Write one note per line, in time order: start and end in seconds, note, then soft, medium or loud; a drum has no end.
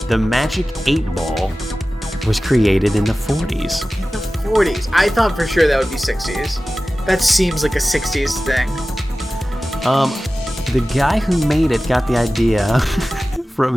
0.00 0.08 G1 medium
0.00 10.25 E3 medium
0.00 3.52 E4 medium
0.00 10.25 E4 medium
0.00 10.26 B4 medium
0.00 13.36 E5 medium
0.00 closed hi-hat medium
0.12 0.19 E3 medium
0.12 kick loud
0.12 closed hi-hat medium
0.22 0.29 E1 medium
0.22 0.25 E3 loud
0.33 0.39 E1 loud
0.33 0.36 F#3 medium
0.33 open hi-hat loud
0.43 0.50 E1 loud
0.43 0.48 B3 medium
0.43 closed hi-hat medium
0.54 0.57 E3 medium
0.54 kick loud
0.54 clap loud
0.54 closed hi-hat medium
0.64 0.71 E1 medium
0.75 0.81 E1 loud
0.75 0.83 E3 medium
0.75 open hi-hat loud
0.86 0.92 E1 medium
0.86 0.89 E3 loud
0.86 closed hi-hat medium
0.96 0.99 F#3 medium
0.96 kick loud
0.96 closed hi-hat medium
1.07 1.13 E1 medium
1.07 1.12 B3 medium
1.17 1.24 E1 loud
1.17 1.20 E3 medium
1.17 open hi-hat loud
1.28 1.34 E1 medium
1.28 closed hi-hat medium
1.38 1.46 E3 medium
1.38 kick loud
1.38 clap loud
1.38 closed hi-hat medium
1.49 1.55 E2 medium
1.49 1.52 E3 loud
1.60 1.66 E1 medium
1.60 1.63 F#3 medium
1.60 open hi-hat loud
1.70 1.77 E1 medium
1.70 1.75 B3 medium
1.70 closed hi-hat medium
1.81 1.84 E3 medium
1.81 kick loud
1.81 closed hi-hat medium
1.91 1.98 E1 medium
2.02 2.08 E1 loud
2.02 2.09 E3 medium
2.02 open hi-hat loud
2.12 2.19 E1 medium
2.12 2.15 E3 loud
2.12 closed hi-hat medium
2.23 2.26 F#3 medium
2.23 kick loud
2.23 clap loud
2.23 closed hi-hat medium
2.33 2.40 E1 medium
2.33 2.39 B3 medium
2.44 2.50 B1 loud
2.44 2.47 E3 medium
2.44 clap soft
2.44 open hi-hat loud
2.55 2.61 E1 medium
2.55 closed hi-hat medium
2.65 2.73 E3 medium
2.65 kick loud
2.65 closed hi-hat medium
2.76 2.82 E1 medium
2.76 2.79 E3 loud
2.86 2.93 E1 loud
2.86 2.94 E3 medium
2.86 open hi-hat loud
2.97 3.03 E1 medium
2.97 3.05 E3 medium
2.97 closed hi-hat medium
3.07 3.15 E3 medium
3.07 kick loud
3.07 clap loud
3.07 closed hi-hat medium
3.18 3.24 E1 medium
3.29 3.35 B1 loud
3.29 3.34 B3 medium
3.29 open hi-hat loud
3.39 3.46 E1 loud
3.39 3.44 F#3 loud
3.39 closed hi-hat medium
3.50 3.53 E3 medium
3.50 10.28 A3 medium
3.50 3.72 E4 loud
3.50 kick loud
3.50 closed hi-hat medium
3.50 shaker medium
3.60 3.67 E1 medium
3.60 high woodblock soft
3.60 shaker soft
3.71 3.77 E1 loud
3.71 3.78 E3 medium
3.71 open hi-hat loud
3.81 3.88 E1 loud
3.81 3.86 F#3 medium
3.81 closed hi-hat medium
3.81 high woodblock medium
3.81 shaker medium
3.92 3.95 F#3 medium
3.92 kick loud
3.92 clap loud
3.92 closed hi-hat medium
3.92 shaker medium
4.02 4.09 E1 medium
4.02 4.08 B3 medium
4.02 high woodblock soft
4.02 shaker soft
4.13 4.20 E1 loud
4.13 4.16 E3 medium
4.13 open hi-hat loud
4.24 4.30 E1 medium
4.24 closed hi-hat medium
4.24 shaker medium
4.34 4.42 E3 medium
4.34 4.51 E4 loud
4.34 kick loud
4.34 closed hi-hat medium
4.34 high woodblock soft
4.34 shaker medium
4.45 4.51 E1 medium
4.45 4.50 F#3 medium
4.45 shaker soft
4.55 4.62 E1 loud
4.55 4.58 F#3 medium
4.55 open hi-hat loud
4.55 high woodblock medium
4.66 4.72 E1 medium
4.66 4.71 B3 medium
4.66 4.77 E4 medium
4.66 closed hi-hat medium
4.66 shaker medium
4.76 4.80 E3 medium
4.76 kick loud
4.76 clap loud
4.76 closed hi-hat medium
4.76 high woodblock soft
4.76 shaker medium
4.87 4.93 E2 medium
4.87 5.04 D#4 loud
4.87 shaker soft
4.98 5.04 E1 loud
4.98 5.05 E3 medium
4.98 open hi-hat loud
5.08 5.15 E1 medium
5.08 5.13 F#3 medium
5.08 closed hi-hat medium
5.08 high woodblock soft
5.08 shaker medium
5.19 5.22 F#3 medium
5.19 5.41 G4 loud
5.19 kick loud
5.19 closed hi-hat medium
5.19 shaker medium
5.29 5.36 E1 medium
5.29 5.34 B3 medium
5.29 high woodblock medium
5.29 shaker soft
5.40 5.46 E1 loud
5.40 5.43 E3 medium
5.40 open hi-hat loud
5.50 5.57 E1 loud
5.50 closed hi-hat medium
5.50 high woodblock soft
5.50 shaker medium
5.61 5.69 E3 medium
5.61 kick loud
5.61 clap loud
5.61 closed hi-hat medium
5.61 shaker medium
5.71 5.78 E1 medium
5.71 5.77 F#3 medium
5.71 shaker soft
5.82 5.89 B1 loud
5.82 5.85 F#3 medium
5.82 clap soft
5.82 open hi-hat loud
5.82 high woodblock soft
5.92 5.99 E1 medium
5.92 5.98 B3 medium
5.92 closed hi-hat medium
5.92 shaker medium
6.03 6.06 E3 medium
6.03 6.20 G4 loud
6.03 kick loud
6.03 closed hi-hat medium
6.03 high woodblock medium
6.03 shaker medium
6.14 6.20 E1 medium
6.14 shaker soft
6.24 6.31 E1 loud
6.24 6.32 E3 medium
6.24 open hi-hat loud
6.24 high woodblock soft
6.35 6.41 E1 medium
6.35 6.40 F#3 medium
6.35 6.46 G4 medium
6.35 closed hi-hat medium
6.35 shaker medium
6.45 6.48 F#3 medium
6.45 kick loud
6.45 clap loud
6.45 closed hi-hat medium
6.45 shaker medium
6.56 6.62 G1 medium
6.56 6.61 B3 medium
6.56 6.73 F#4 medium
6.56 high woodblock soft
6.56 shaker soft
6.67 6.73 G1 loud
6.67 6.70 E3 medium
6.67 open hi-hat loud
6.77 6.84 G1 medium
6.77 closed hi-hat medium
6.77 high woodblock medium
6.77 shaker medium
6.88 6.95 E3 medium
6.88 7.10 F#4 loud
6.88 kick loud
6.88 closed hi-hat medium
6.88 shaker medium
6.98 7.05 E1 medium
6.98 7.03 F#3 medium
6.98 high woodblock soft
6.98 shaker soft
7.09 7.15 E1 loud
7.09 7.12 F#3 medium
7.09 open hi-hat loud
7.19 7.26 E1 medium
7.19 7.25 B3 medium
7.19 closed hi-hat medium
7.19 shaker medium
7.30 7.33 E3 medium
7.30 kick loud
7.30 clap loud
7.30 closed hi-hat medium
7.30 high woodblock soft
7.30 shaker medium
7.40 7.47 E1 medium
7.40 shaker soft
7.51 7.58 E1 loud
7.51 7.59 E3 medium
7.51 open hi-hat loud
7.51 high woodblock medium
7.62 7.68 E1 medium
7.62 7.67 F#3 medium
7.62 closed hi-hat medium
7.62 shaker medium
7.71 7.75 F#3 medium
7.71 7.89 F#4 loud
7.71 kick loud
7.71 closed hi-hat medium
7.71 high woodblock soft
7.71 shaker medium
7.82 7.89 E1 medium
7.82 7.88 B3 medium
7.82 shaker soft
7.93 8.00 E1 loud
7.93 7.96 E3 medium
7.93 open hi-hat loud
8.04 8.10 E1 medium
8.04 8.15 F#4 medium
8.04 closed hi-hat medium
8.04 high woodblock soft
8.04 shaker medium
8.14 8.22 E3 medium
8.14 kick loud
8.14 clap loud
8.14 closed hi-hat medium
8.14 shaker medium
8.25 8.31 E2 medium
8.25 8.30 F#3 medium
8.25 8.42 E4 medium
8.25 high woodblock medium
8.25 shaker soft
8.36 8.42 E1 medium
8.36 8.39 F#3 medium
8.36 open hi-hat loud
8.46 8.53 E1 loud
8.46 8.51 B3 medium
8.46 closed hi-hat medium
8.46 high woodblock soft
8.46 shaker medium
8.57 8.60 E3 medium
8.57 8.79 E4 loud
8.57 kick loud
8.57 closed hi-hat medium
8.57 shaker medium
8.67 8.74 E1 medium
8.67 open hi-hat medium
8.67 shaker soft
8.78 8.84 E1 loud
8.78 8.86 E3 medium
8.78 open hi-hat loud
8.78 high woodblock soft
8.88 8.95 E1 loud
8.88 8.94 F#3 medium
8.88 closed hi-hat medium
8.88 shaker medium
8.99 9.02 F#3 medium
8.99 kick loud
8.99 clap loud
8.99 closed hi-hat medium
8.99 high woodblock medium
8.99 shaker medium
9.10 9.16 E1 medium
9.10 9.15 B3 medium
9.10 shaker soft
9.20 9.27 B1 loud
9.20 9.23 E3 medium
9.20 clap soft
9.20 open hi-hat loud
9.20 high woodblock soft
9.31 9.37 E1 medium
9.31 closed hi-hat medium
9.31 shaker medium
9.41 9.49 E3 medium
9.41 9.58 B3 loud
9.41 kick loud
9.41 closed hi-hat medium
9.41 reverse cymbal medium
9.41 shaker medium
9.52 9.58 E1 medium
9.52 9.57 F#3 medium
9.52 high woodblock soft
9.52 shaker soft
9.62 9.69 E2 loud
9.62 9.67 E3 medium
9.62 open hi-hat loud
9.72 9.79 E1 medium
9.72 9.78 E3 medium
9.72 9.84 A3 medium
9.72 closed hi-hat medium
9.72 high woodblock medium
9.72 shaker medium
9.83 9.87 F#3 medium
9.83 clap loud
9.83 closed hi-hat medium
9.83 shaker medium
9.94 10.11 A3 medium
9.94 high woodblock soft
9.94 shaker soft
10.05 10.10 F#3 loud
10.05 open hi-hat loud
10.15 10.20 G3 loud
10.15 closed hi-hat medium
10.15 shaker medium
10.24 10.31 E3 medium
10.24 13.36 E3 medium
10.24 10.48 E4 loud
10.24 13.36 E4 medium
10.24 kick loud
10.24 closed hi-hat medium
10.24 crash loud
10.24 sub drop medium
10.24 shaker medium
10.36 10.43 E1 medium
10.36 13.36 B4 loud
10.36 shaker soft
10.47 10.53 E1 loud
10.47 10.52 E4 medium
10.47 open hi-hat loud
10.47 high woodblock soft
10.57 10.64 E1 medium
10.57 10.60 E3 loud
10.57 closed hi-hat medium
10.57 shaker medium
10.68 10.73 F#4 medium
10.68 kick loud
10.68 clap loud
10.68 closed hi-hat medium
10.68 shaker medium
10.78 10.85 E1 medium
10.78 10.84 E3 loud
10.78 high woodblock medium
10.78 shaker soft
10.89 10.96 E1 loud
10.89 10.94 E3 medium
10.89 open hi-hat loud
11.00 11.06 E1 medium
11.00 closed hi-hat medium
11.00 shaker medium
11.10 11.15 E4 medium
11.10 11.27 E4 loud
11.10 kick loud
11.10 closed hi-hat medium
11.10 shaker medium
11.21 11.27 E1 medium
11.21 11.24 E3 loud
11.21 high woodblock soft
11.21 shaker soft
11.31 11.38 E1 loud
11.31 11.37 F#4 medium
11.31 open hi-hat loud
11.42 11.48 E1 medium
11.42 11.47 E3 loud
11.42 11.53 E4 medium
11.42 closed hi-hat medium
11.42 shaker medium
11.53 11.58 E3 medium
11.53 kick loud
11.53 clap loud
11.53 closed hi-hat medium
11.53 shaker medium
11.63 11.70 E2 medium
11.63 11.80 D#4 medium
11.63 high woodblock soft
11.63 shaker soft
11.74 11.80 E1 loud
11.74 11.79 E4 medium
11.74 open hi-hat loud
11.84 11.91 E1 loud
11.84 11.87 E3 loud
11.84 closed hi-hat medium
11.84 shaker medium
11.95 12.00 F#4 medium
11.95 12.17 G4 loud
11.95 kick loud
11.95 closed hi-hat medium
11.95 high woodblock medium
11.95 shaker medium
12.05 12.12 E1 medium
12.05 12.10 E3 loud
12.05 shaker soft
12.16 12.22 E1 loud
12.16 12.21 E3 medium
12.16 open hi-hat loud
12.26 12.33 E1 loud
12.26 closed hi-hat medium
12.26 shaker medium
12.37 12.42 E4 medium
12.37 kick loud
12.37 clap loud
12.37 closed hi-hat medium
12.37 high woodblock soft
12.37 shaker medium
12.47 12.54 E1 medium
12.47 12.51 E3 loud
12.47 shaker soft
12.58 12.65 B1 loud
12.58 12.63 F#4 medium
12.58 open hi-hat loud
12.68 12.75 E1 medium
12.68 12.74 E3 loud
12.68 closed hi-hat medium
12.68 shaker medium
12.79 12.84 E3 medium
12.79 12.96 G4 loud
12.79 kick loud
12.79 closed hi-hat medium
12.79 high woodblock soft
12.79 shaker medium
12.89 12.96 E1 medium
12.89 shaker soft
13.00 13.07 E1 loud
13.00 13.06 E4 medium
13.00 open hi-hat loud
13.11 13.17 E1 medium
13.11 13.14 E3 loud
13.11 13.22 G4 medium
13.11 closed hi-hat medium
13.11 high woodblock medium
13.11 shaker medium
13.22 13.27 F#4 medium
13.22 kick loud
13.22 clap loud
13.22 closed hi-hat medium
13.22 shaker medium
13.32 13.36 E1 medium
13.32 13.36 E3 loud
13.32 13.36 F#4 medium
13.32 shaker soft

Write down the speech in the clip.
The Magic 8 Ball was created in the 40s. In the 40s. I thought for sure that would be 60s. That seems like a 60s thing. Um, the guy who made it got the idea from